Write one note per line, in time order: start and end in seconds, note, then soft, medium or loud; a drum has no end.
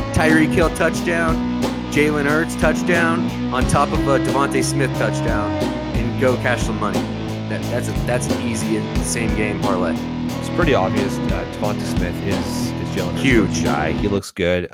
0.00 0.24 A1 medium
0.00 0.27 E2 medium
0.00 0.28 B2 loud
0.00 0.28 E3 loud
0.00 0.25 C#4 loud
0.23 0.91 B3 loud
0.28 0.58 C#2 medium
0.28 0.59 E2 medium
0.28 0.60 B2 medium
0.28 0.60 E3 medium
0.28 snare loud
0.28 closed hi-hat medium
0.62 0.91 B1 medium
0.62 0.94 B2 medium
0.62 0.95 F#3 medium
0.62 0.96 B3 medium
0.62 kick medium
0.62 closed hi-hat medium
0.89 1.24 G#3 medium
0.95 1.24 B1 medium
0.95 1.61 B2 loud
0.95 1.62 F#3 loud
0.95 1.62 B3 loud
0.95 closed hi-hat loud
1.22 2.25 F#3 medium
1.28 1.58 B1 medium
1.28 kick medium
1.28 closed hi-hat medium
1.61 1.91 B1 medium
1.61 1.94 B2 medium
1.61 1.95 F#3 medium
1.61 1.95 B3 medium
1.61 snare loud
1.61 closed hi-hat loud
1.95 2.24 B1 medium
1.95 2.28 B2 medium
1.95 2.28 F#3 medium
1.95 2.29 B3 medium
1.95 closed hi-hat medium
2.28 2.58 B1 medium
2.28 2.95 B2 medium
2.28 2.95 F#3 loud
2.28 2.96 B3 loud
2.28 closed hi-hat loud
2.60 2.91 E2 medium
2.60 3.23 A3 medium
2.60 kick medium
2.60 closed hi-hat medium
2.94 3.24 A2 medium
2.94 3.27 B2 medium
2.94 3.28 F#3 medium
2.94 3.28 B3 medium
2.94 snare loud
2.94 closed hi-hat loud
3.27 3.57 B1 medium
3.27 3.59 B2 medium
3.27 3.60 F#3 medium
3.27 3.58 B3 loud
3.27 3.60 B3 medium
3.27 closed hi-hat medium
3.60 3.91 C#2 medium
3.60 4.27 C#3 medium
3.60 4.27 G#3 loud
3.60 3.75 C#4 medium
3.60 kick loud
3.60 crash medium
3.64 4.28 C#4 loud
3.94 4.24 C#2 medium
3.94 4.94 E4 loud
3.94 kick medium
3.94 closed hi-hat medium
4.28 4.58 C#2 medium
4.28 4.60 C#3 medium
4.28 4.61 G#3 loud
4.28 4.61 C#4 loud
4.28 snare loud
4.28 closed hi-hat loud
4.61 4.91 C#2 medium
4.61 4.94 C#3 medium
4.61 4.94 G#3 medium
4.61 4.95 C#4 medium
4.61 closed hi-hat medium
4.92 5.24 C#2 medium
4.92 5.60 C#3 loud
4.92 5.60 G#3 loud
4.92 5.61 C#4 loud
4.92 5.94 D#4 loud
4.92 closed hi-hat medium
5.28 5.57 F#2 medium
5.28 kick medium
5.28 closed hi-hat medium
5.60 5.90 B1 medium
5.60 5.92 C#3 medium
5.60 5.92 G#3 medium
5.60 5.93 C#4 medium
5.60 snare loud
5.60 closed hi-hat medium
5.92 6.24 A1 medium
5.92 6.26 A2 medium
5.92 6.28 E3 medium
5.92 6.27 A3 loud
5.92 6.26 B3 medium
5.92 kick loud
5.92 closed hi-hat medium
6.27 6.57 A1 medium
6.27 6.93 A2 medium
6.27 6.94 E3 loud
6.27 6.58 A3 medium
6.27 6.95 A3 loud
6.27 closed hi-hat medium
6.46 snare soft
6.61 6.91 A1 medium
6.61 7.58 A3 medium
6.61 kick medium
6.61 closed hi-hat medium
6.94 7.24 A1 medium
6.94 7.28 A2 medium
6.94 7.29 E3 medium
6.94 7.29 A3 loud
6.94 snare loud
6.94 closed hi-hat loud
7.28 7.57 A1 medium
7.28 7.60 A2 medium
7.28 7.62 E3 medium
7.28 7.61 A3 medium
7.28 closed hi-hat medium
7.60 7.90 A1 medium
7.60 8.27 A2 medium
7.60 8.29 E3 loud
7.60 8.29 A3 loud
7.60 closed hi-hat loud
7.95 8.25 C#2 medium
7.95 kick medium
7.95 closed hi-hat medium
8.28 8.58 F#2 medium
8.28 8.59 A2 medium
8.28 8.60 E3 loud
8.28 8.61 A3 medium
8.28 snare loud
8.28 closed hi-hat loud
8.60 8.97 D#2 medium
8.60 8.92 A2 medium
8.60 8.95 E3 medium
8.60 8.93 A3 loud
8.60 closed hi-hat medium
8.95 9.25 E1 medium
8.95 9.61 E2 medium
8.95 9.62 B2 medium
8.95 9.63 E3 loud
8.95 9.91 B3 loud
8.95 kick loud
8.95 closed hi-hat loud
9.14 snare soft
9.29 9.58 E1 medium
9.29 kick medium
9.29 closed hi-hat medium
9.61 9.91 E1 medium
9.61 9.94 E2 medium
9.61 9.94 B2 medium
9.61 9.95 E3 loud
9.61 snare loud
9.61 closed hi-hat medium
9.94 10.25 E1 medium
9.94 10.27 E2 medium
9.94 10.28 B2 medium
9.94 10.29 E3 medium
9.94 closed hi-hat medium
10.28 10.58 E1 medium
10.28 10.94 E2 loud
10.28 10.95 B2 loud
10.28 10.96 E3 loud
10.28 10.98 C#4 loud
10.28 closed hi-hat medium
10.62 10.92 A1 loud
10.62 kick medium
10.62 closed hi-hat medium
10.95 11.25 C#2 loud
10.95 11.27 E2 medium
10.95 11.27 B2 medium
10.95 11.29 E3 medium
10.95 11.63 B3 loud
10.95 snare loud
10.95 closed hi-hat medium
11.28 11.59 E1 medium
11.28 11.61 E2 loud
11.28 11.62 B2 medium
11.28 11.63 E3 loud
11.28 kick loud
11.28 closed hi-hat medium
11.63 11.93 E1 medium
11.63 12.29 E2 loud
11.63 12.30 B2 medium
11.63 12.30 E3 loud
11.63 11.98 G#3 medium
11.63 closed hi-hat medium
11.83 snare soft
11.97 12.26 E1 medium
11.97 12.96 E3 medium
11.97 kick medium
11.97 closed hi-hat medium
12.29 12.59 E1 medium
12.29 12.62 E2 medium
12.29 12.63 B2 medium
12.29 12.63 E3 medium
12.29 snare loud
12.29 closed hi-hat medium
12.62 12.92 E1 medium
12.62 12.95 E2 medium
12.62 12.96 B2 medium
12.62 12.97 E3 medium
12.62 closed hi-hat medium
12.96 13.26 E1 medium
12.96 13.63 E2 medium
12.96 13.63 B2 medium
12.96 13.64 E3 loud
12.96 closed hi-hat loud
13.31 13.60 A1 medium
13.31 kick medium
13.31 closed hi-hat medium
13.64 13.94 C#2 medium
13.64 13.97 E2 medium
13.64 13.98 B2 medium
13.64 13.98 E3 medium
13.64 snare loud
13.64 closed hi-hat loud
13.98 14.19 E1 medium
13.98 14.19 E2 medium
13.98 14.19 B2 medium
13.98 14.19 E3 medium
13.98 kick medium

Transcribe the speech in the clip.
Tyreek Hill touchdown, Jalen Hurts touchdown on top of a DeVonta Smith touchdown, and go cash some money. That that's a that's an easy and same game parlay. It's pretty obvious. Uh, Devonta Smith is is Jalen Hurts' Huge. guy. He looks good.